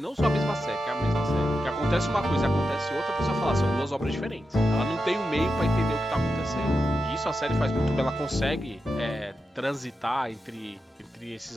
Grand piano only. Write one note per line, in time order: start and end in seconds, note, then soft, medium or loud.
0.18 0.42 D2 medium
0.18 0.42 D3 medium
0.18 0.42 F3 medium
0.18 0.42 A3 medium
0.18 0.42 D4 medium
0.18 0.42 A4 medium
0.99 1.24 A1 soft
0.99 1.24 A2 soft
0.99 1.23 F3 soft
0.99 1.24 A3 soft
0.99 1.24 D4 soft
0.99 1.24 A4 soft
1.28 1.51 D2 medium
1.28 1.51 D3 medium
1.28 1.51 F3 medium
1.28 1.51 A3 medium
1.28 1.51 D4 medium
1.28 1.51 A4 medium
1.82 2.06 A1 soft
1.82 2.06 A2 soft
1.82 2.05 F3 soft
1.82 2.06 A3 soft
1.82 2.06 D4 soft
1.82 2.06 A4 soft
2.17 2.24 E2 soft
2.23 2.30 F2 medium
2.30 2.37 F#2 medium
2.36 2.60 G1 medium
2.36 2.60 G2 medium
2.36 2.60 F3 medium
2.36 2.59 A#3 medium
2.36 2.59 D4 medium
2.36 2.60 G4 medium
3.18 3.42 D2 soft
3.18 3.42 D3 soft
3.18 3.42 F3 soft
3.18 3.42 A#3 soft
3.18 3.42 D4 soft
3.18 3.42 G4 soft
3.46 3.69 G1 medium
3.46 3.69 G2 medium
3.46 3.69 F3 medium
3.46 3.69 A#3 medium
3.46 3.69 D4 medium
3.46 3.69 G4 medium
4.00 4.23 D2 medium
4.00 4.23 D3 soft
4.00 4.23 F3 soft
4.00 4.23 A#3 soft
4.00 4.23 D4 soft
4.00 4.23 G4 soft
4.54 4.77 A1 medium
4.54 4.77 A2 medium
4.54 4.77 E3 medium
4.54 4.77 A3 medium
4.54 4.77 C#4 medium
4.54 4.77 A4 medium
5.34 5.57 E1 soft
5.34 5.57 E2 soft
5.34 5.57 E3 soft
5.34 5.57 A3 soft
5.34 5.57 C#4 soft
5.34 5.57 A4 soft
5.60 5.83 A1 medium
5.60 5.84 A2 medium
5.60 5.84 E3 medium
5.60 5.84 A3 medium
5.60 5.84 C#4 medium
5.60 5.84 A4 medium
6.15 6.38 E1 soft
6.15 6.37 E2 soft
6.15 6.37 E3 soft
6.15 6.38 A3 soft
6.15 6.38 C#4 soft
6.15 6.38 A4 soft
6.49 6.55 B1 soft
6.55 6.62 C2 medium
6.62 6.69 C#2 medium
6.67 6.91 D2 medium
6.67 6.91 D3 medium
6.67 6.90 F3 medium
6.67 6.91 C4 medium
6.67 6.91 D4 medium
6.67 6.91 A4 medium
7.49 7.72 A1 soft
7.49 7.72 A2 soft
7.49 7.72 F3 soft
7.49 7.72 C4 soft
7.49 7.72 D4 soft
7.49 7.72 A4 soft
7.75 7.99 D2 medium
7.75 7.99 D3 medium
7.75 7.99 F3 medium
7.75 7.99 C4 medium
7.75 7.99 D4 medium
7.75 7.99 A4 medium
8.31 8.54 A1 soft
8.31 8.54 A2 soft
8.31 8.54 G3 soft
8.31 8.54 C#4 soft
8.31 8.54 E4 soft
8.31 8.54 A4 soft
8.86 9.08 D2 soft
8.86 9.09 D4 soft
8.86 9.09 F4 soft
8.86 9.08 C5 medium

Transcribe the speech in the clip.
não só a mesma série, que é a mesma série, que acontece uma coisa e acontece outra, a pessoa fala, são duas obras diferentes. Ela não tem o um meio para entender o que tá acontecendo. E isso a série faz muito bem, ela consegue é, transitar entre, entre entre esses